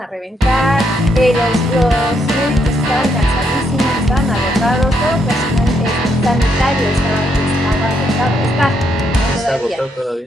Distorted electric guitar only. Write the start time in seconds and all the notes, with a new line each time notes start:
0.41 A2 E3 A3
0.60 A2 E3
0.78 A2 E3 A3
0.97 A2 E3
1.16 A2 E3
1.34 A2 E3 A3
1.53 A2 E3
1.72 A2 E3
1.90 D3 A3 D4
2.09 D3 A3
2.29 D3 A3 D4
2.47 D3 A3
2.65 D3 A3
2.83 D3 A3 D4
3.03 D3 A3
3.21 E2 B2 E3
3.41 E2 B2 E3
3.59 E2 B2
3.78 E2 B2 E3
3.98 E2 B2
4.17 E2 B2
4.36 E2 B2 E3
4.55 E2 B2
4.75 E2 B2
4.92 E2 B2 E3
5.11 E2 B2
5.28 E2 B2 E3
5.49 E2 B2
5.66 E2 B2
5.85 E2 B2 E3
6.04 E2 B2
6.23 E2 B2
6.40 F#2 C#3
6.44 F#3
9.13 F#2 C#3 F#3